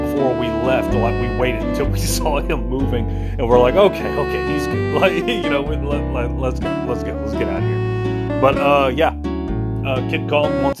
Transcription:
Already playing: upright bass D2, nylon-string guitar D3 B3 F#4 A4, tenor saxophone D4
0.16 nylon-string guitar B3 F#4 A4, tenor saxophone E4
0.64 nylon-string guitar F#3 B3 D4
0.88 upright bass G#1, nylon-string guitar G#2
0.92 tenor saxophone F#4
1.41 tenor saxophone E4
1.60 nylon-string guitar F3 B3 E4, tenor saxophone D4
1.84 upright bass G1, nylon-string guitar G2
2.08 nylon-string guitar F3 B3 E4
2.79 upright bass F#1, nylon-string guitar F#2 E3 A3 C#4
3.51 nylon-string guitar E3 A3 C#4, tenor saxophone E4
3.75 upright bass C#2, nylon-string guitar C#3
3.99 nylon-string guitar E3 A3 C#4, tenor saxophone F#4
4.46 nylon-string guitar F3 A#3 D4
4.71 upright bass G1, nylon-string guitar G2, tenor saxophone G4
5.22 tenor saxophone F4
5.43 nylon-string guitar E3 A#3 D4, tenor saxophone D4
5.66 upright bass C2, nylon-string guitar C3
5.91 nylon-string guitar E3 A#3 D4
6.61 upright bass D2, nylon-string guitar D3 F#3 C#4 E4
6.65 tenor saxophone E4
6.87 tenor saxophone A3
7.14 tenor saxophone C#4
7.33 nylon-string guitar F#3 C#4 E4, tenor saxophone E4
7.56 upright bass A1, nylon-string guitar A2, tenor saxophone F#4
8.05 nylon-string guitar F#3 C#4 E4
8.30 tenor saxophone D4
8.52 upright bass D2, nylon-string guitar D3 F#3 C#4 E4
8.56 tenor saxophone C#4
9.24 nylon-string guitar F#3 C#4 E4
9.48 upright bass A1, nylon-string guitar A2
9.96 nylon-string guitar F#3 C#4 E4
10.43 upright bass D2, nylon-string guitar D3 F#3 C#4 E4, tenor saxophone C#4

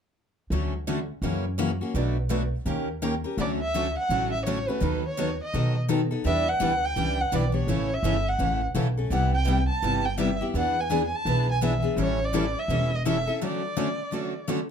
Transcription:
0.50 upright bass D2, steel-string acoustic guitar D3 F#3 A3 C#4 F#4 A4
0.87 steel-string acoustic guitar D3 F#3 A3 C#4 F#4 A4
1.22 upright bass F#2, steel-string acoustic guitar C#3 E3 F#3 A#3 C#4 E4 F#4 A#4
1.58 steel-string acoustic guitar C#3 E3 F#3 A#3 C#4 E4 F#4 A#4
1.81 steel-string acoustic guitar A#3 C#4 F#4
1.94 upright bass B1, steel-string acoustic guitar B2 F#3 A3 D4 F#4 B4
2.30 steel-string acoustic guitar B2 F#3 A3 D4 F#4 B4
2.65 upright bass D#2, steel-string acoustic guitar D#3 A#3 C#4 G4 A#4
3.02 steel-string acoustic guitar D#3 A#3 C#4 G4 A#4
3.24 steel-string acoustic guitar C#4 G4 A#4
3.37 upright bass D2, steel-string acoustic guitar D3 F#3 A3 C#4 F#4 A4, violin D5
3.62 violin E5
3.74 steel-string acoustic guitar D3 F#3 A3 C#4 F#4 A4
3.99 violin F#5
4.09 upright bass A1, steel-string acoustic guitar D3 F#3 A3 C#4 F#4 A4
4.32 violin E5
4.45 steel-string acoustic guitar D3 F#3 A3 C#4 F#4 A4, violin C#5
4.68 steel-string acoustic guitar A3 C#4 F#4, violin B4
4.80 upright bass D#2, steel-string acoustic guitar D#3 F#3 B3 D#4 A4
5.08 violin C#5
5.18 steel-string acoustic guitar D#3 F#3 B3 D#4 A4
5.44 violin D#5
5.54 upright bass B2, steel-string acoustic guitar D#3 F#3 B3 D#4 A4
5.88 steel-string acoustic guitar D#3 F#3 B3 D#4 A4
6.11 steel-string acoustic guitar B3 D#4 A4
6.24 upright bass E2, steel-string acoustic guitar E3 G3 B3 D4 E4 G4 B4, violin E5
6.48 violin F#5
6.60 upright bass D2, steel-string acoustic guitar E3 G3 B3 D4 E4 G4 B4
6.85 violin G5
6.96 upright bass C#2, steel-string acoustic guitar E3 G3 B3 D4 E4 G4 B4
7.20 violin F#5
7.32 upright bass B1, steel-string acoustic guitar E3 G3 B3 D4 E4 G4 B4, violin D5
7.52 steel-string acoustic guitar B3 D4 G4
7.56 violin C#5
7.67 upright bass A1, steel-string acoustic guitar C#3 E3 A3 C#4 E4 A4
7.94 violin E5
8.03 upright bass G1, steel-string acoustic guitar C#3 E3 A3 C#4 E4 A4
8.28 violin F#5
8.39 upright bass A1, steel-string acoustic guitar C#3 E3 A3 C#4 E4 A4
8.75 upright bass B1, steel-string acoustic guitar C#3 E3 A3 C#4 E4 A4
8.97 steel-string acoustic guitar A3 C#4 A4
9.10 upright bass C2, steel-string acoustic guitar C3 G3 B3 E4 G4, violin F#5
9.34 violin G5
9.47 steel-string acoustic guitar C3 G3 B3 E4 G4
9.69 violin A5
9.82 upright bass G1, steel-string acoustic guitar C3 G3 B3 E4 G4
10.05 violin G5
10.18 steel-string acoustic guitar C3 G3 B3 E4 G4, violin E5
10.41 steel-string acoustic guitar B3 E4 G4
10.54 upright bass E2, steel-string acoustic guitar E3 B3 D4 G#4 B4
10.58 violin F#5
10.80 violin G#5
10.90 steel-string acoustic guitar E3 B3 D4 G#4 B4
11.07 violin G#5
11.15 violin A5
11.25 upright bass B1, steel-string acoustic guitar E3 B3 D4 G#4 B4
11.51 violin G#5
11.61 steel-string acoustic guitar E3 B3 D4 G#4 B4, violin E5
11.82 steel-string acoustic guitar B3 D4 G#4
11.96 upright bass A1, steel-string acoustic guitar E3 G3 C#4 E4 A4
12.02 violin C#5
12.25 violin D5
12.33 steel-string acoustic guitar E3 G3 C#4 E4 A4
12.59 violin E5
12.68 upright bass E1, steel-string acoustic guitar E3 G3 C#4 E4 A4
12.95 violin D#5
13.05 steel-string acoustic guitar E3 G3 C#4 E4 A4, violin E5
13.27 steel-string acoustic guitar C#4 E4 A4
13.42 steel-string acoustic guitar D3 F#3 A3 C#4 F#4 A4
13.46 violin D5
13.77 steel-string acoustic guitar D3 F#3 A3 C#4 F#4 A4
14.11 steel-string acoustic guitar D3 F#3 A3 C#4 F#4 A4
14.48 steel-string acoustic guitar D3 F#3 A3 C#4 F#4 A4

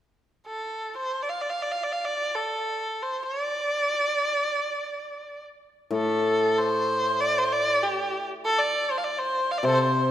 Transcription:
0.47 erhu A4
0.97 erhu C5
1.23 erhu D5
1.29 erhu F5
1.41 erhu D5
1.50 erhu F5
1.62 erhu D5
1.72 erhu F5
1.83 erhu D5
1.92 erhu F5
2.05 erhu D5
2.35 erhu A4
3.03 erhu C5
3.23 erhu C#5
3.42 erhu D5
5.91 hammered dulcimer A2
5.95 erhu A4
6.58 erhu C5
7.21 erhu D5
7.38 erhu C5
7.53 erhu D5
7.83 erhu G4
8.45 erhu A4
8.59 erhu D5
8.91 erhu C5
8.98 erhu F5
9.04 erhu D5
9.19 erhu C5
9.52 erhu F5
9.58 erhu D5
9.63 hammered dulcimer C3, erhu C5
9.68 erhu A4
9.74 erhu C5
9.83 erhu C5

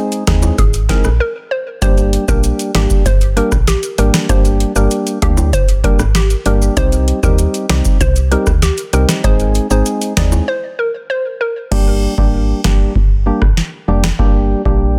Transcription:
Already playing: synth stab G#3 C4 D#4 G#4
0.12 closed hi-hat, maracas
0.27 fm bass D#2, synth stab G#3 C4 D#4 G#4, synth pluck G#4, kick, cross-stick, snare, closed hi-hat, maracas
0.42 high timbale, maracas
0.58 fm bass G#1, synth pluck G#4, kick, closed hi-hat, maracas
0.73 closed hi-hat, maracas
0.89 synth stab G#3 C4 D#4 G#4, synth pluck A#4, kick, snare, closed hi-hat, high timbale, maracas
1.04 fm bass A#1, cross-stick, maracas
1.20 synth pluck A#4
1.51 synth pluck C5
1.82 fm bass G1, synth stab G3 A#3 D4 G4, synth pluck C5, kick, closed hi-hat, maracas
1.97 closed hi-hat, maracas
2.13 closed hi-hat
2.28 fm bass A#1, synth stab G3 A#3 D4 G4, synth pluck A#4, kick, maracas
2.44 closed hi-hat, maracas
2.59 closed hi-hat, maracas
2.75 fm bass G#1, synth stab G3 A#3 D4 G4, synth pluck G4, cross-stick, snare, closed hi-hat
2.90 kick, maracas
3.06 fm bass G1, synth pluck C5, kick, closed hi-hat, maracas
3.21 closed hi-hat, maracas
3.36 synth stab G3 A#3 D4 G4, synth pluck A#4, closed hi-hat
3.52 fm bass A#1, kick, cross-stick, maracas
3.67 synth pluck G4, snare, closed hi-hat, maracas
3.83 closed hi-hat, maracas
3.98 fm bass G#1, synth stab G3 A#3 D4 G4, synth pluck A#4, closed hi-hat, maracas
4.14 cross-stick, snare, maracas
4.29 fm bass G1, synth stab G3 A#3 D4 G4, synth pluck C5, kick, closed hi-hat, maracas
4.45 closed hi-hat, maracas
4.60 closed hi-hat
4.76 fm bass G1, synth stab G3 A#3 D4 G4, synth pluck A#4, maracas
4.91 closed hi-hat, maracas
5.07 closed hi-hat, maracas
5.22 fm bass D2, synth stab G3 A#3 D4 G4, synth pluck G4, kick, closed hi-hat
5.37 high timbale, maracas
5.53 fm bass G1, synth pluck C5, kick, closed hi-hat, maracas
5.68 closed hi-hat, maracas
5.84 synth stab G3 A#3 D4 G4, synth pluck A#4, kick, closed hi-hat
5.99 fm bass G#1, cross-stick, maracas
6.15 synth pluck G4, cross-stick, snare, closed hi-hat, maracas
6.30 closed hi-hat, maracas
6.46 fm bass G1, synth stab G3 A#3 D4 G4, synth pluck A#4, closed hi-hat, maracas
6.62 maracas
6.77 fm bass C2, synth stab G3 C4 D#4 G4, synth pluck C5, kick, closed hi-hat, maracas
6.92 closed hi-hat, maracas
7.08 closed hi-hat
7.23 fm bass D#2, synth stab G3 C4 D#4 G4, synth pluck A#4, kick, maracas
7.38 closed hi-hat, maracas
7.54 closed hi-hat, maracas
7.69 fm bass C2, synth stab G3 C4 D#4 G4, synth pluck G4, cross-stick, snare, closed hi-hat
7.85 kick, maracas
8.01 fm bass C2, synth pluck C5, kick, closed hi-hat, maracas
8.16 closed hi-hat, maracas
8.31 synth stab G3 C4 D#4 G4, synth pluck A#4, closed hi-hat
8.47 fm bass D2, kick, cross-stick, maracas
8.62 synth pluck G4, snare, closed hi-hat, maracas
8.78 closed hi-hat, maracas
8.93 fm bass C2, synth stab G3 C4 D#4 G4, synth pluck A#4, closed hi-hat, maracas
9.09 cross-stick, snare, maracas
9.24 fm bass G#1, synth stab G#3 C4 D#4 G#4, synth pluck C5, kick, closed hi-hat, maracas
9.40 closed hi-hat, maracas
9.55 closed hi-hat, maracas
9.70 fm bass G#1, synth stab G#3 C4 D#4 G#4, synth pluck C5, maracas
9.86 closed hi-hat, maracas
10.02 closed hi-hat, maracas
10.17 fm bass D#2, synth stab G#3 C4 D#4 G#4, synth pluck D5, kick, cross-stick, snare, closed hi-hat, maracas
10.32 high timbale, maracas
10.48 synth pluck C5
10.79 synth pluck A#4
11.10 synth pluck C5
11.41 synth pluck A#4
11.71 fm bass G1, synth stab G3 A#3 D4 G4, kick, crash
12.18 fm bass G#1, synth stab G3 A#3 D4 G4, kick
12.64 fm bass G1, synth stab G3 A#3 D4 G4, kick, cross-stick, snare
12.96 fm bass G1, kick
13.26 synth stab G3 A#3 D4 G4
13.42 fm bass G#1, kick, cross-stick
13.57 snare
13.88 fm bass F1, synth stab G3 A#3 D4 G4
14.04 cross-stick, snare
14.19 fm bass G1, synth stab G3 A#3 D4 G4, kick
14.65 fm bass A#1, synth stab G3 A#3 D4 G4, kick

